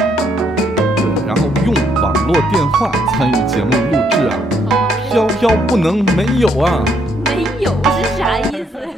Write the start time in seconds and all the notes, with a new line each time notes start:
Already playing: D#2
0.00 D#5
0.18 F#3 A3 C#4 C#5, high bongo, high conga, high timbale, maracas
0.38 F#4, high bongo, high conga, high timbale, maracas
0.57 A4, high bongo, high conga, low timbale, claves, maracas
0.77 G#1 C5, high bongo, high conga, low timbale, maracas
0.97 E3 F#3 C4, high bongo, high conga, low timbale, claves, maracas
1.16 B1, low bongo, maracas
1.36 C#2, low bongo, low conga, low timbale, maracas
1.56 low bongo, low conga, low timbale, maracas
1.76 E3 F#3 B3 D#4, high bongo, high timbale, claves, maracas
1.96 D#6, high bongo, high conga, maracas
2.15 C#6, high bongo, high conga, high timbale, low timbale, maracas
2.34 G#1 A#5, high conga, low conga, high timbale, claves, maracas
2.54 B5, high bongo, high conga, low conga, maracas
2.74 C#6, high bongo, high conga, maracas
2.93 A#1 B5, high bongo, low bongo, high conga, high timbale, low timbale, claves, maracas
3.08 A5
3.14 high bongo, high conga, high timbale, maracas
3.20 G#5
3.32 E3 G#3 C#4 F#5, high bongo, high conga, maracas
3.53 A#4, high bongo, high conga, high timbale, maracas
3.72 C#5, high bongo, high conga, high timbale, low timbale, claves, maracas
3.92 D#2 E5, high conga, maracas
4.11 F3 G3 C#4 D#5, high bongo, high conga, high timbale, claves, maracas
4.31 high bongo, high conga, high timbale, maracas
4.51 G#1, high bongo, low bongo, high conga, low timbale, maracas
4.71 B4 F#5 G#5 B5, high bongo, high conga, high timbale, maracas
4.90 high bongo, high conga, high timbale, claves, maracas
5.10 G#4 B4 D#5 G#5, high bongo, high conga, maracas
5.29 high bongo, high conga, high timbale, low timbale, maracas
5.49 D#2 F#3 B3 D#4, high conga, low conga, high timbale, claves, maracas
5.69 high bongo, maracas
5.88 high bongo, high conga, maracas
6.08 C#2, high bongo, low bongo, high conga, high timbale, low timbale, claves, maracas
6.28 high bongo, high conga, high timbale, maracas
6.48 high bongo, high conga, maracas
6.67 A3 B3 F4, high bongo, high conga, high timbale, maracas
6.87 high bongo, high conga, high timbale, low timbale, claves, maracas
7.06 G#1, high conga, maracas
7.26 A3 B3 F4, high bongo, high conga, high timbale, claves, maracas
7.46 high bongo, high conga, high timbale, maracas
7.65 F#1, high bongo, low bongo, high conga, low timbale, maracas
7.84 C#5 F#5 A5 C#6, high bongo, high conga, high timbale, maracas
8.04 high bongo, high conga, high timbale, claves, maracas
8.25 A4 E5 F#5 A5, high bongo, high conga, maracas
8.43 high bongo, high conga, high timbale, low timbale, maracas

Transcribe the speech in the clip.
对，然后用网络电话参与节目录制啊飘飘不能没有啊，没有是啥意思？